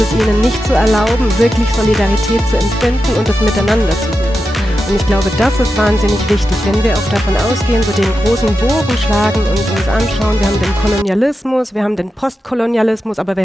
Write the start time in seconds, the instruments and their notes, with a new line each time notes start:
Already playing: analog synth pad A3 C#4 E4, violin section A4
0.11 analog synth bass A1, synth arpeggio sound C#4, supersaw synth E4, closed hi-hat, mid tom, tambourine
0.21 synth arpeggio sound A3, supersaw synth E4, violin section F#4, kick, clap, closed hi-hat, tambourine
0.32 supersaw synth A4 C#5, closed hi-hat, tambourine
0.43 analog synth bass A1, supersaw synth E4, synth arpeggio sound A4, open hi-hat, tambourine
0.54 analog synth bass A1, supersaw synth E4, synth arpeggio sound E4, closed hi-hat, tambourine
0.65 supersaw synth G#4 B4, kick, closed hi-hat, tambourine
0.76 synth arpeggio sound C#4, supersaw synth E4, closed hi-hat, tambourine
0.87 analog synth bass A1, synth arpeggio sound A3, supersaw synth E4, open hi-hat, tambourine
0.97 analog synth bass A1, supersaw synth A4 C#5, synth arpeggio sound A4, closed hi-hat, tambourine
1.08 supersaw synth E4, violin section A4, kick, clap, closed hi-hat, tambourine
1.19 supersaw synth E4, synth arpeggio sound E4, tambourine
1.30 analog synth bass A1, synth arpeggio sound C#4, supersaw synth A4 C#5, open hi-hat, tambourine
1.41 analog synth bass A2, supersaw synth E4, closed hi-hat, tambourine
1.52 synth arpeggio sound A3, supersaw synth C#5 E5, kick, closed hi-hat, tambourine
1.63 supersaw synth A4, synth arpeggio sound A4, closed hi-hat, tambourine
1.74 analog synth bass A1, synth arpeggio sound E4, supersaw synth C#5 E5, open hi-hat, tambourine
1.85 analog synth bass A1, supersaw synth A4, closed hi-hat, mid tom, tambourine
1.95 synth arpeggio sound C#4, supersaw synth A4, kick, clap, closed hi-hat, tambourine
2.06 synth arpeggio sound A3, supersaw synth C#5 E5, closed hi-hat, tambourine
2.17 analog synth bass A1, supersaw synth A4, open hi-hat, tambourine
2.28 analog synth bass A1, synth arpeggio sound A4, supersaw synth A4, closed hi-hat, tambourine
2.39 synth arpeggio sound E4, supersaw synth A4 C#5, kick, closed hi-hat, tambourine
2.50 synth arpeggio sound C#4, supersaw synth A4, closed hi-hat, tambourine
2.61 analog synth bass A1, supersaw synth A4, open hi-hat, mid tom, tambourine
2.71 analog synth bass A1, synth arpeggio sound A3, supersaw synth C#5 E5, closed hi-hat, tambourine
2.82 supersaw synth A4, synth arpeggio sound A4, kick, clap, closed hi-hat, mid tom, tambourine
2.93 supersaw synth A4, tambourine
3.04 analog synth bass A1, synth arpeggio sound E4, supersaw synth C#5 E5, open hi-hat, mid tom, tambourine
3.15 analog synth bass A2, synth arpeggio sound C#4, supersaw synth A4, closed hi-hat, tambourine
3.26 analog synth pad D4 F#4, synth arpeggio sound F#4, supersaw synth D5 F#5, violin section D5, kick, closed hi-hat, tambourine
3.36 supersaw synth A4, closed hi-hat, tambourine
3.47 analog synth bass D2, synth arpeggio sound D4, supersaw synth D5 F#5, open hi-hat, tambourine
3.58 analog synth bass D2, synth arpeggio sound A3, supersaw synth A4, closed hi-hat, mid tom, tambourine
3.69 synth arpeggio sound F#3, supersaw synth A4, violin section C#5, kick, clap, closed hi-hat, tambourine
3.80 supersaw synth D5 F#5, closed hi-hat, tambourine
3.91 analog synth bass D2, synth arpeggio sound F#4, supersaw synth A4, open hi-hat, tambourine
4.02 analog synth bass D2, synth arpeggio sound D4, supersaw synth A4, closed hi-hat, tambourine
4.13 supersaw synth C#5 E5, kick, closed hi-hat, tambourine
4.24 synth arpeggio sound A3, supersaw synth A4, closed hi-hat, tambourine
4.35 analog synth bass D2, synth arpeggio sound F#3, supersaw synth A4, open hi-hat, tambourine
4.45 analog synth bass D2, synth arpeggio sound F#4, supersaw synth D5 F#5, closed hi-hat, tambourine
4.56 supersaw synth A4, violin section B4, kick, clap, closed hi-hat, tambourine
4.67 synth arpeggio sound D4, supersaw synth A4, tambourine
4.78 analog synth bass D2, synth arpeggio sound A3, supersaw synth D5 F#5, open hi-hat, tambourine
4.89 analog synth bass D1, supersaw synth A4, closed hi-hat, tambourine
5.00 synth arpeggio sound F#3, supersaw synth F#4 D5, kick, closed hi-hat, tambourine
5.11 supersaw synth D4, synth arpeggio sound F#4, closed hi-hat, tambourine
5.21 analog synth bass D2, synth arpeggio sound D4, supersaw synth F#4 D5, open hi-hat, tambourine
5.32 analog synth bass D2, supersaw synth D4, closed hi-hat, mid tom, tambourine
5.43 synth arpeggio sound A3, supersaw synth D4, kick, clap, closed hi-hat, tambourine
5.54 synth arpeggio sound F#3, supersaw synth F#4 D5, closed hi-hat, tambourine
5.65 analog synth bass D2, supersaw synth D4, open hi-hat, tambourine
5.76 analog synth bass D2, supersaw synth D4, synth arpeggio sound F#4, closed hi-hat, tambourine
5.87 synth arpeggio sound D4, supersaw synth A4 C#5, kick, closed hi-hat, tambourine
5.97 synth arpeggio sound A3, supersaw synth D4, closed hi-hat, tambourine
6.08 analog synth bass D2, supersaw synth D4, open hi-hat, mid tom, tambourine
6.19 analog synth bass D2, synth arpeggio sound F#3, supersaw synth F#4 A4, closed hi-hat, tambourine
6.30 supersaw synth D4, synth arpeggio sound F#4, kick, clap, closed hi-hat, mid tom, tambourine
6.41 supersaw synth D4, tambourine
6.52 analog synth bass D2, synth arpeggio sound D4, supersaw synth E4 G#4, open hi-hat, mid tom, tambourine
6.63 analog synth bass D2, synth arpeggio sound A3, supersaw synth D4, closed hi-hat, tambourine
6.74 analog synth pad G#3 C#4, synth arpeggio sound F#4, supersaw synth C#5 F#5, violin section C#5, kick, closed hi-hat, tambourine
6.85 supersaw synth F#4, closed hi-hat, tambourine
6.95 analog synth bass F#2, synth arpeggio sound C#4, supersaw synth C#5 F#5, open hi-hat, tambourine
7.06 analog synth bass F#2, synth arpeggio sound G#3, supersaw synth F#4, closed hi-hat, mid tom, tambourine
7.17 synth arpeggio sound F#3, supersaw synth F#4, violin section G#4, kick, clap, closed hi-hat, tambourine
7.28 supersaw synth C#5 F#5, closed hi-hat, tambourine
7.39 analog synth bass F#2, synth arpeggio sound F#4, supersaw synth F#4, open hi-hat, tambourine
7.50 analog synth bass F#2, synth arpeggio sound C#4, supersaw synth F#4, closed hi-hat, tambourine
7.61 supersaw synth C#5 E5, kick, closed hi-hat, tambourine
7.71 synth arpeggio sound G#3, supersaw synth F#4, closed hi-hat, tambourine
7.82 analog synth bass F#2, synth arpeggio sound F#3, supersaw synth F#4, open hi-hat, tambourine
7.93 analog synth bass F#2, synth arpeggio sound F#4, supersaw synth C#5 F#5, closed hi-hat, tambourine
8.04 supersaw synth F#4, violin section C#5, kick, clap, closed hi-hat, tambourine
8.15 synth arpeggio sound C#4, supersaw synth F#4, tambourine
8.26 analog synth bass F#2, synth arpeggio sound G#3, supersaw synth C#5 F#5, open hi-hat, tambourine
8.37 analog synth bass F#1, supersaw synth F#4, closed hi-hat, tambourine
8.48 synth arpeggio sound F#3, supersaw synth E5 G#5, kick, closed hi-hat, tambourine
8.58 synth arpeggio sound F#4, supersaw synth C#5, closed hi-hat, tambourine
8.69 analog synth bass F#2, synth arpeggio sound C#4, supersaw synth E5 G#5, open hi-hat, tambourine
8.80 analog synth bass F#2, supersaw synth C#5, closed hi-hat, mid tom, tambourine
8.91 synth arpeggio sound G#3, supersaw synth C#5, kick, clap, closed hi-hat, tambourine
9.02 synth arpeggio sound F#3, supersaw synth E5 G#5, closed hi-hat, tambourine
9.13 analog synth bass F#2, supersaw synth C#5, open hi-hat, tambourine
9.24 analog synth bass F#2, synth arpeggio sound F#4, supersaw synth C#5, closed hi-hat, tambourine
9.35 synth arpeggio sound C#4, supersaw synth C#5 F#5, kick, closed hi-hat, tambourine
9.45 synth arpeggio sound G#3, supersaw synth C#5, closed hi-hat, tambourine
9.56 analog synth bass F#2, supersaw synth C#5, open hi-hat, mid tom, tambourine
9.67 analog synth bass F#2, synth arpeggio sound F#3, supersaw synth E5 G#5, closed hi-hat, tambourine
9.78 synth arpeggio sound F#4, supersaw synth C#5, kick, clap, closed hi-hat, mid tom, tambourine
9.89 supersaw synth C#5, tambourine
10.00 analog synth bass F#2, synth arpeggio sound C#4, supersaw synth E5 G#5, open hi-hat, mid tom, tambourine
10.11 analog synth bass F#1, synth arpeggio sound G#3, supersaw synth C#5, closed hi-hat, tambourine
10.21 analog synth pad C#3 E4 G#4 B4, synth arpeggio sound E4, violin section B4, supersaw synth C#5 E5, kick, closed hi-hat, tambourine
10.32 supersaw synth G#4, closed hi-hat, tambourine
10.43 analog synth bass C#2, synth arpeggio sound C#4, supersaw synth C#5 E5, open hi-hat, tambourine
10.54 analog synth bass C#2, synth arpeggio sound B3, supersaw synth G#4, closed hi-hat, mid tom, tambourine
10.65 synth arpeggio sound G#3, supersaw synth G#4, violin section G#4, kick, clap, closed hi-hat, tambourine
10.76 supersaw synth C#5 E5, closed hi-hat, tambourine
10.87 analog synth bass C#2, synth arpeggio sound E4, supersaw synth G#4, open hi-hat, tambourine
10.98 analog synth bass C#2, synth arpeggio sound C#4, supersaw synth G#4, closed hi-hat, tambourine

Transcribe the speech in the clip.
es ihnen nicht zu erlauben, wirklich Solidarität zu empfinden und das Miteinander zu suchen. Mhm. Und ich glaube, das ist wahnsinnig wichtig, wenn wir auch davon ausgehen, so den großen Bogen schlagen und uns anschauen, wir haben den Kolonialismus, wir haben den Postkolonialismus, aber wir